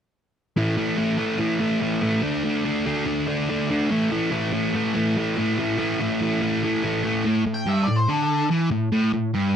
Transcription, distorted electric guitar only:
0.57 0.76 A2 medium
0.57 0.76 E3 medium
0.57 0.77 A3 medium
0.77 0.96 A2 medium
0.77 0.96 E3 medium
0.77 0.98 A3 medium
0.97 1.16 A2 medium
0.97 1.17 E3 medium
0.97 1.17 A3 loud
1.17 1.37 A2 medium
1.17 1.38 E3 medium
1.17 1.39 A3 medium
1.39 1.58 A2 medium
1.39 1.59 E3 medium
1.39 1.60 A3 medium
1.59 1.80 A2 medium
1.59 1.80 E3 medium
1.59 1.81 A3 medium
1.81 2.01 A2 medium
1.81 2.01 E3 medium
1.81 2.02 A3 medium
2.02 2.22 A2 medium
2.02 2.22 E3 medium
2.02 2.23 A3 medium
2.23 2.42 D3 medium
2.23 2.44 A3 medium
2.23 2.44 D4 medium
2.44 2.63 D3 medium
2.44 2.65 A3 medium
2.44 2.64 D4 medium
2.64 2.85 D3 medium
2.64 2.86 A3 medium
2.64 2.85 D4 loud
2.86 3.04 D3 medium
2.86 3.06 A3 medium
2.86 3.05 D4 medium
3.05 3.26 D3 medium
3.05 3.28 A3 medium
3.05 3.27 D4 medium
3.27 3.48 D3 medium
3.27 3.49 A3 medium
3.27 3.49 D4 medium
3.49 3.69 D3 medium
3.49 3.70 A3 medium
3.49 3.70 D4 medium
3.70 3.90 D3 medium
3.70 3.91 A3 medium
3.70 3.90 D4 medium
3.91 4.11 A2 medium
3.91 4.12 E3 medium
3.91 4.12 A3 medium
4.11 4.31 A2 medium
4.11 4.32 E3 medium
4.11 4.32 A3 medium
4.32 4.53 A2 medium
4.32 4.53 E3 medium
4.32 4.53 A3 medium
4.53 4.74 A2 medium
4.53 4.75 E3 medium
4.53 4.75 A3 medium
4.74 4.94 A2 medium
4.74 4.95 E3 medium
4.74 4.95 A3 medium
4.95 5.16 A2 medium
4.95 5.17 E3 medium
4.95 5.17 A3 loud
5.17 5.36 A2 medium
5.17 5.37 E3 medium
5.17 5.37 A3 medium
5.37 5.57 A2 medium
5.37 5.57 E3 medium
5.37 5.58 A3 medium
5.58 5.77 A2 medium
5.58 5.77 E3 medium
5.58 5.78 A3 medium
5.78 5.99 A2 medium
5.78 6.00 E3 medium
5.78 6.00 A3 medium
6.00 6.19 A2 medium
6.00 6.20 E3 medium
6.00 6.21 A3 loud
6.20 6.40 A2 medium
6.20 6.41 E3 medium
6.20 6.41 A3 medium
6.41 6.62 A2 medium
6.41 6.63 E3 medium
6.41 6.63 A3 medium
6.63 6.82 A2 medium
6.63 6.83 E3 medium
6.63 6.83 A3 medium
6.83 7.02 A2 medium
6.83 7.03 E3 medium
6.83 7.03 A3 medium
7.04 7.24 A2 medium
7.04 7.24 E3 medium
7.04 7.24 A3 medium
7.25 7.44 A2 medium
7.46 7.63 A2 medium
7.66 7.87 G2 medium
7.87 8.04 A2 medium
8.08 8.50 D3 loud
8.51 8.71 E3 medium
8.71 8.89 A2 medium
8.92 9.12 A2 medium
9.14 9.31 A2 medium
9.34 9.55 G2 loud

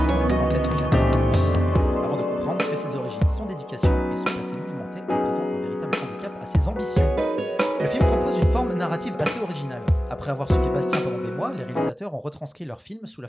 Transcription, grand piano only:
0.00 0.94 E3 medium
0.00 0.94 B3 medium
0.00 0.94 C#4 medium
0.00 0.94 D#4 medium
0.00 0.94 G#4 medium
0.00 0.94 A#4 medium
0.00 0.93 B4 medium
0.92 0.98 D#3 medium
0.92 1.65 A3 medium
0.92 1.65 C4 medium
0.92 1.65 D4 medium
0.92 1.65 G4 loud
0.98 1.68 E3 medium
1.75 3.21 F#3 medium
1.75 3.21 B3 medium
1.75 3.21 C#4 medium
1.75 3.21 D#4 medium
1.75 3.21 G#4 medium
3.83 4.92 F#3 medium
3.83 4.93 B3 medium
3.83 4.93 C#4 medium
3.83 4.93 D#4 medium
3.83 4.93 B4 medium
5.08 6.54 F#3 medium
5.08 6.54 B3 medium
5.08 6.54 C#4 medium
5.08 6.54 D#4 medium
5.08 6.55 G#4 medium
6.76 6.96 F#4 soft
6.76 6.95 B4 medium
6.97 7.17 G#4 medium
6.97 7.16 C#5 medium
7.17 7.57 A#4 medium
7.17 7.57 D#5 medium
7.59 7.79 G#4 medium
7.59 7.79 C#5 medium
7.80 8.20 F#4 medium
7.80 8.19 B4 medium
8.00 9.45 F#3 medium
8.00 9.45 B3 medium
8.00 9.46 C4 medium
8.00 9.46 E4 medium
8.00 9.46 G#4 medium
10.50 11.59 F#3 medium
10.50 11.59 B3 medium
10.50 11.59 C4 medium
10.50 11.60 E4 medium
10.50 11.60 F#4 medium
11.75 11.89 E3 medium
11.75 11.89 B3 medium
11.75 11.89 C#4 medium
11.75 11.89 D#4 medium
11.75 11.89 G#4 medium

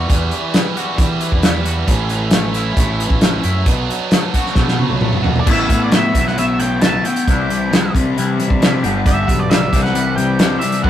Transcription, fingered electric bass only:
0.10 0.30 E2 medium
0.98 1.29 E3 medium
1.32 1.84 E2 medium
1.88 2.74 A1 loud
2.76 3.08 A1 loud
3.10 3.42 A1 medium
3.44 3.65 F#2 medium
3.66 3.87 B1 loud
4.56 4.87 B2 medium
4.91 5.43 B1 medium
5.47 5.67 A1 loud
5.69 6.10 A2 medium
6.14 7.00 B1 medium
7.27 7.90 C2 medium
7.95 8.46 C3 medium
8.50 8.80 C3 medium
8.83 9.24 G1 loud
9.28 9.69 B1 medium
9.73 10.59 C2 medium
10.84 10.89 B1 loud

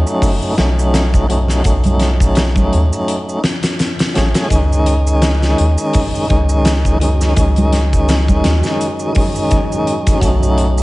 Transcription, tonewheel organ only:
0.00 0.53 F#3 medium
0.00 0.55 A3 medium
0.00 0.56 C#4 medium
0.00 0.57 D#4 loud
0.57 1.25 F#3 medium
0.57 1.26 A3 medium
0.57 1.27 C#4 medium
0.57 1.27 D#4 medium
1.29 1.61 F#3 medium
1.29 1.62 A3 medium
1.29 1.62 C#4 medium
1.29 1.63 D#4 medium
1.63 3.39 F#3 medium
1.63 3.40 A3 medium
1.68 3.41 C#4 medium
1.68 3.42 D#4 medium
4.14 4.47 F#3 medium
4.14 4.47 A3 medium
4.14 4.48 C#4 medium
4.14 4.49 G#4 medium
4.48 6.24 D#3 medium
4.48 6.26 G#3 medium
4.53 6.27 C#4 medium
4.53 6.28 D#4 medium
6.29 6.97 D#3 medium
6.29 6.97 G#3 medium
6.29 6.98 C#4 medium
6.29 6.99 D#4 medium
7.00 7.33 D#3 medium
7.00 7.33 G#3 medium
7.00 7.34 C#4 medium
7.00 7.35 D#4 medium
7.34 9.10 D#3 medium
7.34 9.11 G#3 medium
7.39 9.13 C#4 medium
7.39 9.14 D#4 medium
9.13 10.17 D#3 medium
9.13 10.19 G#3 medium
9.17 10.20 C#4 medium
9.17 10.21 D#4 medium
10.20 10.82 F#3 medium
10.20 10.82 A3 medium
10.25 10.82 C#4 medium
10.25 10.82 D#4 loud

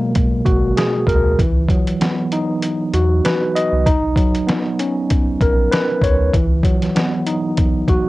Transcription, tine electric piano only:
0.00 1.39 B2 medium
0.00 1.39 F#3 medium
0.00 1.39 G#3 medium
0.00 1.39 A#3 medium
0.00 1.08 A#4 medium
0.45 1.38 F#4 medium
0.77 1.39 G#4 loud
1.08 1.39 A#4 loud
1.38 3.86 E3 medium
1.70 3.86 F#3 medium
2.01 3.86 B3 medium
2.33 3.85 D#4 medium
2.94 3.86 F#4 medium
3.25 3.86 B4 medium
3.55 3.86 D#5 medium
3.86 6.34 D#4 medium
4.16 6.33 F#3 medium
4.47 6.33 B3 medium
4.80 6.34 C#4 medium
5.42 6.34 A#4 medium
5.71 6.33 B4 medium
6.03 6.34 C#5 medium
6.34 8.09 E3 medium
6.64 8.09 F#3 medium
6.96 8.09 B3 medium
7.27 8.09 D#4 medium
7.89 8.09 F#4 medium

